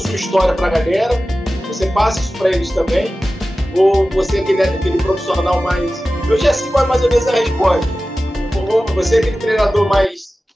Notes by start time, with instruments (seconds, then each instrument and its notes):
Already playing: analog synth pad D3 F3 G3 A#3 F4
0.05 analog synth bass G2, clean electric guitar D4, snare, closed hi-hat
0.23 clean electric guitar A#4, closed hi-hat
0.40 analog synth bass G1, clean electric guitar D4, closed hi-hat
0.58 analog synth bass G1, clean electric guitar D5, closed hi-hat
0.75 analog synth bass C2, analog synth pad C3, clean electric guitar C4, kick, closed hi-hat
0.93 clean electric guitar G4, closed hi-hat
1.11 analog synth bass C2, clean electric guitar C4, closed hi-hat
1.29 analog synth bass C2, clean electric guitar F4, closed hi-hat
1.46 analog synth bass C2, clean electric guitar C4, snare, closed hi-hat
1.64 clean electric guitar C5, closed hi-hat
1.82 analog synth bass C2, clean electric guitar C4, closed hi-hat
1.99 analog synth bass C2, clean electric guitar G4, closed hi-hat
2.17 analog synth bass C2, clean electric guitar C4, kick, closed hi-hat
2.34 clean electric guitar A#4, snare, closed hi-hat
2.52 analog synth bass C2, clean electric guitar C4, kick, closed hi-hat
2.70 analog synth bass G1, clean electric guitar C5, closed hi-hat
2.87 analog synth bass A#1, clean electric guitar C4, snare, closed hi-hat
3.05 clean electric guitar G4, closed hi-hat
3.22 analog synth bass G1, clean electric guitar C4, kick, snare, closed hi-hat
3.40 analog synth bass G1, clean electric guitar F4, snare, closed hi-hat
3.58 analog synth bass D2, analog synth pad D3 F3 C4 F4, clean electric guitar C4, analog polysynth D4 F4 C5, kick, closed hi-hat, mid tom
3.76 analog polysynth D4 F4 C5, clean electric guitar F4, closed hi-hat
3.93 analog synth bass D2, clean electric guitar C4, closed hi-hat
4.11 analog synth bass D1, clean electric guitar D4, analog polysynth D4 F4 C5, closed hi-hat, mid tom
4.29 analog synth bass D2, clean electric guitar C4, analog polysynth D4 F4 C5, analog synth lead A4, string machine A5, kick, closed hi-hat
4.46 clean electric guitar C5, closed hi-hat
4.64 analog synth bass D2, clean electric guitar C4, analog polysynth D4 F4 E5, closed hi-hat, mid tom
4.82 analog synth bass D2, clean electric guitar F4, closed hi-hat
4.99 analog synth bass D2, clean electric guitar C4, analog polysynth C5, analog synth lead D5, string machine D6, kick, closed hi-hat, mid tom
5.17 analog polysynth D4 F4 C5, clean electric guitar A4, closed hi-hat
5.34 analog synth bass D2, clean electric guitar C4, closed hi-hat
5.52 analog synth bass D2, analog polysynth D4 F4, clean electric guitar C5, closed hi-hat
5.70 analog synth bass D1, clean electric guitar C4, analog polysynth D4 F4 C5, kick, closed hi-hat
5.88 clean electric guitar F4, closed hi-hat
6.05 analog synth bass D2, clean electric guitar C4, analog polysynth D4 F4 A4, analog synth lead C5, string machine C6, closed hi-hat, mid tom
6.23 analog synth bass D2, clean electric guitar D4, analog polysynth D4 F4 C5, closed hi-hat
6.40 analog synth bass D2, clean electric guitar C4, analog synth pad D4, analog polysynth D4 F4 C5, analog synth lead C5, string machine C6, kick, closed hi-hat, mid tom
6.58 analog polysynth D4 F4 C5, clean electric guitar C5, closed hi-hat
6.76 analog synth bass D2, clean electric guitar C4, closed hi-hat
6.93 analog synth bass D2, analog polysynth D4 F4 C5, clean electric guitar F4, closed hi-hat
7.11 analog synth bass D2, clean electric guitar C4, analog polysynth D4 F4 C5, analog synth lead A#4, string machine A#5, kick, closed hi-hat
7.28 clean electric guitar A4, closed hi-hat
7.46 analog synth bass D2, clean electric guitar C4, analog polysynth D4 F4 E5, analog synth lead A4, string machine A5, closed hi-hat, mid tom
7.64 analog synth bass D2, clean electric guitar C5, closed hi-hat
7.82 analog synth bass D2, clean electric guitar C4, analog polysynth D4 F4 C5, kick, closed hi-hat, mid tom
7.99 analog polysynth D4 F4 C5, clean electric guitar F4, closed hi-hat
8.17 analog synth bass D2, clean electric guitar C4, closed hi-hat
8.35 analog synth bass D1, clean electric guitar D4, analog polysynth D4 F4 C5, closed hi-hat, mid tom
8.52 analog synth bass D2, clean electric guitar C4, analog polysynth D4 F4 C5, kick, closed hi-hat
8.70 clean electric guitar C5, closed hi-hat
8.87 analog synth bass D2, clean electric guitar C4, analog polysynth D4 F4 A4, closed hi-hat, mid tom
9.05 analog synth bass D2, analog polysynth D4 F4 C5, clean electric guitar F4, closed hi-hat
9.23 analog synth bass G1, analog synth pad D3 G3 A#3 F4, clean electric guitar D4, analog polysynth F4 G4 A#4, kick, closed hi-hat, mid tom
9.40 analog polysynth F4 G4 A#4, clean electric guitar A#4, closed hi-hat
9.58 analog synth bass G1, clean electric guitar D4, closed hi-hat, mid tom
9.76 analog synth bass G2, analog polysynth F4 G4 A#4, clean electric guitar D5, closed hi-hat
9.93 analog synth bass G1, clean electric guitar D4, analog polysynth F4 G4, analog synth lead A#4, string machine A#5, kick, closed hi-hat, mid tom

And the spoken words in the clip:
sua história para a galera, você passa isso para eles também, ou você é aquele, aquele profissional mais. Eu já sei qual é mais ou menos a resposta. Você é aquele treinador mais